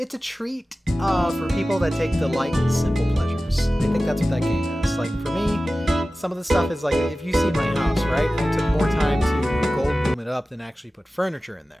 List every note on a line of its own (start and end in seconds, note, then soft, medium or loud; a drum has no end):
0.87 1.17 A1 medium
0.87 1.07 E3 medium
0.87 1.07 B3 medium
0.87 1.08 C#4 medium
0.87 1.07 E4 medium
0.87 claves medium
0.87 maracas medium
1.08 1.50 B3 soft
1.08 1.50 C#4 medium
1.08 1.48 E4 medium
1.08 1.49 E4 medium
1.18 1.48 E2 medium
1.29 maracas medium
1.49 1.79 A2 medium
1.49 1.71 B3 soft
1.49 1.90 C#4 medium
1.49 1.71 C#4 soft
1.49 1.70 E4 soft
1.49 maracas soft
1.70 muted nylon-string guitar stroke medium
1.70 claves medium
1.70 maracas medium
1.80 2.10 A1 medium
1.91 2.12 B3 soft
1.91 2.12 C#4 soft
1.91 2.11 E4 soft
1.91 2.32 E4 medium
1.91 maracas medium
2.11 2.51 E2 medium
2.11 2.32 E3 medium
2.11 2.33 B3 medium
2.11 2.32 C#4 medium
2.11 2.31 E4 medium
2.11 maracas medium
2.32 2.54 B3 soft
2.32 2.53 C#4 soft
2.32 2.53 E4 medium
2.32 2.53 B4 medium
2.32 claves medium
2.32 maracas soft
2.53 2.83 E1 medium
2.53 2.74 B2 medium
2.53 2.74 D3 medium
2.53 2.74 G#3 medium
2.53 2.74 B3 medium
2.53 2.94 D4 medium
2.53 2.73 E4 medium
2.53 maracas medium
2.74 3.16 D3 medium
2.74 3.16 G#3 medium
2.74 3.16 B3 medium
2.74 3.15 E4 medium
2.74 maracas medium
2.85 3.15 B1 medium
2.96 3.16 G#4 medium
2.96 claves medium
2.96 maracas medium
3.16 3.46 E2 medium
3.16 3.37 G#3 soft
3.16 3.37 B3 soft
3.16 3.37 E4 soft
3.16 3.57 D5 medium
3.16 maracas soft
3.37 muted nylon-string guitar stroke medium
3.37 maracas medium
3.48 3.78 E1 medium
3.57 3.79 G#3 soft
3.57 3.78 B3 soft
3.57 3.78 E4 soft
3.57 3.99 B4 medium
3.57 claves medium
3.57 maracas medium
3.80 4.19 G#1 medium
3.80 4.00 B2 medium
3.80 4.00 D3 medium
3.80 4.00 G#3 medium
3.80 4.00 B3 medium
3.80 3.99 E4 medium
3.80 maracas medium
4.00 4.21 G#3 soft
4.00 4.20 B3 soft
4.00 4.20 E4 soft
4.00 4.40 C#5 medium
4.00 maracas soft
4.20 4.51 A1 medium
4.20 4.41 E3 medium
4.20 4.41 B3 medium
4.20 4.41 C#4 medium
4.20 4.40 E4 medium
4.20 claves medium
4.20 maracas medium
4.41 4.83 B3 medium
4.41 4.82 C#4 medium
4.41 4.81 E4 medium
4.41 4.82 E4 medium
4.41 maracas medium
4.52 4.82 E2 medium
4.63 maracas medium
4.82 5.13 A2 medium
4.82 5.03 B3 soft
4.82 5.03 C#4 soft
4.82 5.24 C#4 medium
4.82 5.03 E4 soft
4.82 maracas soft
5.04 muted nylon-string guitar stroke medium
5.04 claves medium
5.04 maracas medium
5.14 5.44 A1 medium
5.26 5.45 B3 soft
5.26 5.46 C#4 soft
5.26 5.66 E4 medium
5.26 5.46 E4 medium
5.26 maracas soft
5.45 5.85 E2 medium
5.45 5.66 E3 medium
5.45 5.66 B3 medium
5.45 5.67 C#4 medium
5.45 5.65 E4 medium
5.45 maracas medium
5.66 5.87 B3 soft
5.66 5.88 C#4 soft
5.66 5.87 E4 medium
5.66 5.87 B4 medium
5.66 claves medium
5.66 maracas soft
5.87 6.03 E2 medium
5.87 6.01 B3 medium
5.87 6.01 D4 medium
5.87 6.01 E4 medium
5.87 6.01 G#4 medium
5.87 6.01 B4 medium
5.87 claves medium
5.87 maracas medium
6.50 6.66 E2 medium
6.50 6.64 B3 medium
6.50 6.64 D4 medium
6.50 6.64 E4 medium
6.50 6.64 G#4 medium
6.50 6.64 B4 medium
6.50 claves medium
6.50 maracas medium
6.91 7.07 E2 medium
6.91 7.05 B3 medium
6.91 7.05 D4 medium
6.91 7.06 E4 medium
6.91 7.05 E4 medium
6.91 7.05 G#4 medium
6.91 7.05 B4 medium
6.91 claves loud
6.91 maracas medium
7.33 7.49 E2 medium
7.33 7.48 B3 medium
7.33 7.48 D4 medium
7.33 7.47 E4 medium
7.33 7.48 E4 medium
7.33 7.47 G#4 medium
7.33 7.47 B4 medium
7.33 claves loud
7.33 maracas medium
7.54 7.84 A1 medium
7.54 8.17 E3 medium
7.54 8.17 G#3 medium
7.54 8.17 C#4 medium
7.54 8.17 E4 medium
7.54 7.76 A4 medium
7.54 7.78 C#5 loud
7.54 high bongo medium
7.54 high conga soft
7.54 high timbale medium
7.54 claves medium
7.54 maracas medium
7.74 7.94 E4 medium
7.74 7.96 G#4 medium
7.74 high bongo soft
7.74 high conga soft
7.74 high timbale medium
7.86 8.16 A1 medium
7.94 8.17 C#4 medium
7.94 8.37 G#4 medium
7.94 8.39 B4 medium
7.94 high bongo medium
7.94 high conga medium
7.94 low timbale medium
7.94 maracas medium
8.17 8.67 A1 medium
8.17 8.58 G#4 medium
8.17 muted nylon-string guitar stroke medium
8.17 high conga soft
8.17 high timbale medium
8.17 maracas soft
8.36 8.79 E3 medium
8.36 8.80 C#4 medium
8.36 8.76 E4 medium
8.36 8.78 A4 medium
8.36 high bongo medium
8.36 high conga soft
8.36 high timbale medium
8.36 claves medium
8.36 maracas medium
8.40 8.80 E4 medium
8.59 8.99 C#4 medium
8.59 high bongo soft
8.59 high conga soft
8.68 8.99 A1 medium
8.77 9.00 E3 soft
8.77 9.00 G#3 soft
8.77 9.17 E4 medium
8.77 9.18 G#4 medium
8.77 high bongo soft
8.77 low bongo medium
8.77 high conga medium
8.77 high timbale medium
8.77 low timbale medium
8.77 maracas medium
8.81 9.01 C#4 soft
8.81 9.00 E4 soft
9.00 9.20 A1 medium
9.00 9.21 G#3 medium
9.00 9.21 C#4 medium
9.00 9.21 E4 medium
9.00 9.21 F#4 medium
9.00 high bongo soft
9.00 high conga medium
9.00 high timbale loud
9.00 claves medium
9.00 maracas soft
9.19 9.51 D2 medium
9.19 9.83 D3 medium
9.19 9.83 A3 medium
9.19 9.84 B3 medium
9.19 9.62 D4 medium
9.19 9.40 F#4 medium
9.19 9.44 A4 medium
9.19 high bongo medium
9.19 maracas medium
9.23 9.84 F#4 medium
9.40 9.81 F#4 medium
9.40 9.84 B4 medium
9.40 high bongo soft
9.40 high conga soft
9.40 high timbale medium
9.40 maracas medium
9.52 9.82 D2 medium
9.63 10.04 A4 medium
9.63 high bongo medium
9.63 high conga medium
9.63 high timbale medium
9.63 low timbale medium
9.63 claves medium
9.63 maracas medium
9.82 10.14 D2 medium
9.82 10.14 F#4 medium
9.82 10.14 B4 medium
9.82 muted nylon-string guitar stroke medium
9.82 high conga soft
9.82 maracas soft
10.04 10.14 D3 medium
10.04 10.14 A3 medium
10.04 10.14 B3 medium
10.04 10.14 F#4 medium
10.04 10.14 D5 medium
10.04 high bongo medium
10.04 high conga soft
10.04 high timbale medium
10.04 maracas medium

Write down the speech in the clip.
it's a treat uh, for people that take delight in simple pleasures. Mm-hmm. I think that's what that game is. Like for me, some of the stuff is like if you've seen my house, right? Mm-hmm. I took more time to gold bloom it up than actually put furniture in there.